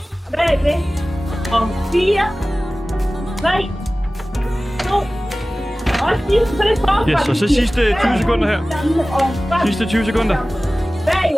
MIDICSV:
0, 0, Header, 1, 6, 480
1, 0, Start_track
1, 0, Key_signature, -6, "minor"
1, 0, Tempo, 967742
1, 238, Time_signature, 4, 2, 24, 8
1, 5608, End_track
2, 0, Start_track
2, 0, Title_t, "Ambient pad"
2, 0, Program_c, 0, 92
2, 237, Note_on_c, 0, 77, 69
2, 238, Note_on_c, 0, 54, 73
2, 239, Note_on_c, 0, 85, 84
2, 1188, Note_off_c, 0, 54, 0
2, 1188, Note_off_c, 0, 77, 0
2, 1189, Note_off_c, 0, 85, 0
2, 1200, Note_on_c, 0, 55, 75
2, 1200, Note_on_c, 0, 78, 65
2, 1202, Note_on_c, 0, 86, 78
2, 2150, Note_off_c, 0, 55, 0
2, 2150, Note_off_c, 0, 86, 0
2, 2158, Note_on_c, 0, 80, 83
2, 2160, Note_on_c, 0, 82, 78
2, 3100, Note_off_c, 0, 78, 0
2, 3108, Note_off_c, 0, 80, 0
2, 3110, Note_off_c, 0, 82, 0
2, 3120, Note_on_c, 0, 80, 68
2, 3122, Note_on_c, 0, 60, 75
2, 3122, Note_on_c, 0, 85, 76
2, 4069, Note_off_c, 0, 80, 0
2, 4070, Note_off_c, 0, 60, 0
2, 4076, Note_on_c, 0, 54, 77
2, 4076, Note_on_c, 0, 77, 68
2, 5021, Note_off_c, 0, 85, 0
2, 5028, Note_off_c, 0, 54, 0
2, 5028, Note_off_c, 0, 77, 0
2, 5039, Note_on_c, 0, 55, 71
2, 5039, Note_on_c, 0, 78, 63
2, 5039, Note_on_c, 0, 86, 82
2, 5608, Note_off_c, 0, 55, 0
2, 5608, Note_off_c, 0, 78, 0
2, 5608, Note_off_c, 0, 86, 0
2, 5608, End_track
3, 0, Start_track
3, 0, Title_t, "Clean electric guitar"
3, 0, Program_c, 1, 27
3, 239, Note_on_c, 1, 51, 74
3, 242, Note_on_c, 1, 65, 64
3, 481, Note_on_c, 1, 61, 57
3, 717, Note_off_c, 1, 61, 0
3, 720, Note_off_c, 1, 65, 0
3, 720, Note_on_c, 1, 54, 59
3, 723, Note_on_c, 1, 61, 57
3, 726, Note_on_c, 1, 65, 62
3, 1199, Note_off_c, 1, 51, 0
3, 1201, Note_on_c, 1, 52, 81
3, 1249, Note_off_c, 1, 61, 0
3, 1250, Note_off_c, 1, 65, 0
3, 2157, Note_off_c, 1, 54, 0
3, 2159, Note_on_c, 1, 56, 73
3, 2162, Note_on_c, 1, 70, 61
3, 2208, Note_off_c, 1, 52, 0
3, 2399, Note_on_c, 1, 66, 57
3, 2636, Note_off_c, 1, 66, 0
3, 2638, Note_on_c, 1, 59, 60
3, 2641, Note_on_c, 1, 66, 59
3, 2642, Note_off_c, 1, 70, 0
3, 2644, Note_on_c, 1, 70, 63
3, 3117, Note_off_c, 1, 56, 0
3, 3119, Note_on_c, 1, 58, 80
3, 3166, Note_off_c, 1, 59, 0
3, 3168, Note_off_c, 1, 66, 0
3, 4080, Note_on_c, 1, 51, 76
3, 4083, Note_on_c, 1, 65, 66
3, 4127, Note_off_c, 1, 58, 0
3, 4319, Note_on_c, 1, 61, 59
3, 4380, Note_off_c, 1, 70, 0
3, 4555, Note_off_c, 1, 61, 0
3, 4558, Note_off_c, 1, 65, 0
3, 4558, Note_on_c, 1, 54, 58
3, 4561, Note_on_c, 1, 61, 61
3, 4564, Note_on_c, 1, 65, 65
3, 5034, Note_off_c, 1, 51, 0
3, 5036, Note_on_c, 1, 52, 79
3, 5088, Note_off_c, 1, 61, 0
3, 5089, Note_off_c, 1, 65, 0
3, 5608, Note_off_c, 1, 52, 0
3, 5608, Note_off_c, 1, 54, 0
3, 5608, End_track
4, 0, Start_track
4, 0, Title_t, "Grand piano"
4, 0, Program_c, 2, 0
4, 228, Note_on_c, 2, 51, 80
4, 237, Note_on_c, 2, 54, 71
4, 245, Note_on_c, 2, 61, 68
4, 253, Note_on_c, 2, 65, 80
4, 341, Control_c, 2, 64, 127
4, 716, Note_off_c, 2, 65, 0
4, 721, Note_off_c, 2, 61, 0
4, 722, Note_on_c, 2, 73, 63
4, 724, Note_on_c, 2, 65, 53
4, 834, Note_off_c, 2, 73, 0
4, 835, Note_off_c, 2, 65, 0
4, 841, Note_on_c, 2, 70, 65
4, 843, Note_on_c, 2, 61, 56
4, 880, Note_off_c, 2, 51, 0
4, 884, Note_off_c, 2, 54, 0
4, 954, Note_off_c, 2, 70, 0
4, 955, Note_off_c, 2, 61, 0
4, 961, Note_on_c, 2, 68, 68
4, 1074, Note_off_c, 2, 68, 0
4, 1081, Note_on_c, 2, 66, 65
4, 1084, Note_on_c, 2, 58, 53
4, 1189, Note_on_c, 2, 52, 85
4, 1197, Note_on_c, 2, 55, 73
4, 1204, Note_on_c, 2, 62, 72
4, 1205, Control_c, 2, 64, 0
4, 1206, Note_off_c, 2, 66, 0
4, 1213, Note_on_c, 2, 66, 86
4, 1295, Control_c, 2, 64, 127
4, 1309, Note_off_c, 2, 58, 0
4, 1386, Note_off_c, 2, 52, 0
4, 1390, Note_off_c, 2, 55, 0
4, 1393, Note_off_c, 2, 62, 0
4, 1398, Note_off_c, 2, 66, 0
4, 1428, Note_on_c, 2, 52, 76
4, 1437, Note_on_c, 2, 55, 70
4, 1445, Note_on_c, 2, 62, 74
4, 1452, Note_on_c, 2, 66, 85
4, 1918, Note_off_c, 2, 52, 0
4, 1922, Note_off_c, 2, 55, 0
4, 1927, Note_off_c, 2, 62, 0
4, 1930, Note_off_c, 2, 66, 0
4, 2147, Note_on_c, 2, 47, 75
4, 2155, Note_on_c, 2, 56, 67
4, 2163, Note_on_c, 2, 58, 74
4, 2165, Control_c, 2, 64, 0
4, 2171, Note_on_c, 2, 66, 81
4, 2265, Control_c, 2, 64, 127
4, 2637, Note_off_c, 2, 56, 0
4, 2640, Note_off_c, 2, 58, 0
4, 2642, Note_on_c, 2, 71, 63
4, 2644, Note_on_c, 2, 63, 54
4, 2645, Note_off_c, 2, 66, 0
4, 2754, Note_off_c, 2, 71, 0
4, 2755, Note_off_c, 2, 63, 0
4, 2762, Note_on_c, 2, 70, 69
4, 2765, Note_on_c, 2, 61, 58
4, 2799, Note_off_c, 2, 47, 0
4, 2874, Note_off_c, 2, 70, 0
4, 2876, Note_off_c, 2, 61, 0
4, 2881, Note_on_c, 2, 66, 65
4, 2885, Note_on_c, 2, 58, 58
4, 2994, Note_off_c, 2, 66, 0
4, 2996, Note_off_c, 2, 58, 0
4, 3000, Note_on_c, 2, 63, 64
4, 3002, Note_on_c, 2, 54, 59
4, 3107, Note_on_c, 2, 49, 78
4, 3117, Note_on_c, 2, 58, 78
4, 3124, Control_c, 2, 64, 0
4, 3124, Note_on_c, 2, 60, 74
4, 3132, Note_on_c, 2, 68, 93
4, 3225, Control_c, 2, 64, 127
4, 3227, Note_off_c, 2, 63, 0
4, 3228, Note_off_c, 2, 54, 0
4, 3305, Note_off_c, 2, 49, 0
4, 3310, Note_off_c, 2, 58, 0
4, 3313, Note_off_c, 2, 60, 0
4, 3317, Note_off_c, 2, 68, 0
4, 3348, Note_on_c, 2, 49, 77
4, 3355, Note_on_c, 2, 58, 74
4, 3365, Note_on_c, 2, 60, 73
4, 3373, Note_on_c, 2, 61, 75
4, 3398, Note_off_c, 2, 61, 0
4, 3405, Note_on_c, 2, 63, 89
4, 3838, Note_off_c, 2, 49, 0
4, 3842, Note_off_c, 2, 58, 0
4, 3847, Note_off_c, 2, 60, 0
4, 3867, Note_off_c, 2, 63, 0
4, 4068, Note_on_c, 2, 51, 78
4, 4078, Note_on_c, 2, 54, 71
4, 4084, Control_c, 2, 64, 0
4, 4086, Note_on_c, 2, 61, 73
4, 4093, Note_on_c, 2, 65, 90
4, 4176, Control_c, 2, 64, 127
4, 4558, Note_off_c, 2, 54, 0
4, 4560, Note_off_c, 2, 61, 0
4, 4563, Note_on_c, 2, 70, 63
4, 4566, Note_off_c, 2, 65, 0
4, 4568, Note_on_c, 2, 61, 53
4, 4720, Note_off_c, 2, 51, 0
4, 4789, Note_off_c, 2, 70, 0
4, 4791, Note_off_c, 2, 61, 0
4, 4801, Note_on_c, 2, 66, 69
4, 4804, Note_on_c, 2, 58, 58
4, 4914, Note_off_c, 2, 66, 0
4, 4915, Note_off_c, 2, 58, 0
4, 4921, Note_on_c, 2, 63, 67
4, 4924, Note_on_c, 2, 54, 57
4, 5029, Note_on_c, 2, 52, 87
4, 5037, Note_on_c, 2, 55, 76
4, 5045, Control_c, 2, 64, 0
4, 5045, Note_on_c, 2, 62, 77
4, 5052, Note_on_c, 2, 66, 97
4, 5141, Control_c, 2, 64, 127
4, 5148, Note_off_c, 2, 63, 0
4, 5149, Note_off_c, 2, 54, 0
4, 5226, Note_off_c, 2, 52, 0
4, 5229, Note_off_c, 2, 55, 0
4, 5234, Note_off_c, 2, 62, 0
4, 5237, Note_off_c, 2, 66, 0
4, 5269, Note_on_c, 2, 52, 79
4, 5275, Note_on_c, 2, 55, 75
4, 5284, Note_on_c, 2, 62, 72
4, 5292, Note_on_c, 2, 66, 92
4, 5608, Note_off_c, 2, 52, 0
4, 5608, Note_off_c, 2, 55, 0
4, 5608, Note_off_c, 2, 62, 0
4, 5608, Note_off_c, 2, 66, 0
4, 5608, End_track
5, 0, Start_track
5, 0, Title_t, "808-style bass"
5, 0, Program_c, 3, 38
5, 238, Note_on_c, 3, 39, 103
5, 1178, Note_off_c, 3, 39, 0
5, 1198, Note_on_c, 3, 28, 102
5, 1428, Note_off_c, 3, 28, 0
5, 1438, Note_on_c, 3, 28, 100
5, 1899, Note_off_c, 3, 28, 0
5, 1918, Note_on_c, 3, 28, 90
5, 2148, Note_off_c, 3, 28, 0
5, 2158, Note_on_c, 3, 32, 109
5, 2389, Note_off_c, 3, 32, 0
5, 2399, Note_on_c, 3, 32, 90
5, 3099, Note_off_c, 3, 32, 0
5, 3119, Note_on_c, 3, 34, 109
5, 3349, Note_off_c, 3, 34, 0
5, 3358, Note_on_c, 3, 34, 101
5, 3598, Note_on_c, 3, 46, 95
5, 3606, Note_off_c, 3, 34, 0
5, 3712, Note_off_c, 3, 46, 0
5, 3718, Note_on_c, 3, 34, 98
5, 4064, Note_off_c, 3, 34, 0
5, 4079, Note_on_c, 3, 39, 102
5, 5019, Note_off_c, 3, 39, 0
5, 5037, Note_on_c, 3, 28, 106
5, 5268, Note_off_c, 3, 28, 0
5, 5278, Note_on_c, 3, 40, 99
5, 5608, Note_off_c, 3, 40, 0
5, 5608, End_track
6, 0, Start_track
6, 0, Title_t, "Drums"
6, 237, Note_on_c, 9, 42, 67
6, 238, Note_on_c, 9, 36, 110
6, 286, Note_off_c, 9, 42, 0
6, 287, Note_off_c, 9, 36, 0
6, 481, Note_on_c, 9, 42, 70
6, 531, Note_off_c, 9, 42, 0
6, 718, Note_on_c, 9, 42, 63
6, 720, Note_on_c, 9, 26, 105
6, 768, Note_off_c, 9, 42, 0
6, 770, Note_off_c, 9, 26, 0
6, 954, Note_on_c, 9, 42, 61
6, 1004, Note_off_c, 9, 42, 0
6, 1198, Note_on_c, 9, 36, 82
6, 1203, Note_on_c, 9, 42, 71
6, 1247, Note_off_c, 9, 36, 0
6, 1253, Note_off_c, 9, 42, 0
6, 1434, Note_on_c, 9, 42, 61
6, 1438, Note_on_c, 9, 36, 85
6, 1484, Note_off_c, 9, 42, 0
6, 1487, Note_off_c, 9, 36, 0
6, 1674, Note_on_c, 9, 42, 58
6, 1679, Note_on_c, 9, 26, 102
6, 1723, Note_off_c, 9, 42, 0
6, 1729, Note_off_c, 9, 26, 0
6, 1914, Note_on_c, 9, 42, 72
6, 1918, Note_on_c, 9, 36, 84
6, 1964, Note_off_c, 9, 42, 0
6, 1967, Note_off_c, 9, 36, 0
6, 2156, Note_on_c, 9, 42, 70
6, 2157, Note_on_c, 9, 36, 108
6, 2206, Note_off_c, 9, 42, 0
6, 2207, Note_off_c, 9, 36, 0
6, 2399, Note_on_c, 9, 42, 69
6, 2449, Note_off_c, 9, 42, 0
6, 2636, Note_on_c, 9, 42, 66
6, 2638, Note_on_c, 9, 26, 114
6, 2685, Note_off_c, 9, 42, 0
6, 2688, Note_off_c, 9, 26, 0
6, 2873, Note_on_c, 9, 42, 58
6, 2923, Note_off_c, 9, 42, 0
6, 3118, Note_on_c, 9, 36, 78
6, 3123, Note_on_c, 9, 42, 66
6, 3167, Note_off_c, 9, 36, 0
6, 3173, Note_off_c, 9, 42, 0
6, 3353, Note_on_c, 9, 42, 63
6, 3358, Note_on_c, 9, 36, 87
6, 3403, Note_off_c, 9, 42, 0
6, 3407, Note_off_c, 9, 36, 0
6, 3595, Note_on_c, 9, 42, 58
6, 3601, Note_on_c, 9, 26, 103
6, 3645, Note_off_c, 9, 42, 0
6, 3650, Note_off_c, 9, 26, 0
6, 3717, Note_on_c, 9, 36, 91
6, 3767, Note_off_c, 9, 36, 0
6, 3835, Note_on_c, 9, 42, 75
6, 3838, Note_on_c, 9, 36, 88
6, 3884, Note_off_c, 9, 42, 0
6, 3887, Note_off_c, 9, 36, 0
6, 4077, Note_on_c, 9, 42, 69
6, 4078, Note_on_c, 9, 36, 106
6, 4127, Note_off_c, 9, 42, 0
6, 4128, Note_off_c, 9, 36, 0
6, 4322, Note_on_c, 9, 42, 70
6, 4372, Note_off_c, 9, 42, 0
6, 4559, Note_on_c, 9, 42, 68
6, 4561, Note_on_c, 9, 26, 113
6, 4609, Note_off_c, 9, 42, 0
6, 4611, Note_off_c, 9, 26, 0
6, 4794, Note_on_c, 9, 42, 58
6, 4844, Note_off_c, 9, 42, 0
6, 5037, Note_on_c, 9, 36, 79
6, 5043, Note_on_c, 9, 42, 71
6, 5087, Note_off_c, 9, 36, 0
6, 5093, Note_off_c, 9, 42, 0
6, 5274, Note_on_c, 9, 42, 58
6, 5277, Note_on_c, 9, 36, 84
6, 5324, Note_off_c, 9, 42, 0
6, 5327, Note_off_c, 9, 36, 0
6, 5514, Note_on_c, 9, 42, 60
6, 5520, Note_on_c, 9, 26, 101
6, 5564, Note_off_c, 9, 42, 0
6, 5570, Note_off_c, 9, 26, 0
6, 5608, End_track
0, 0, End_of_file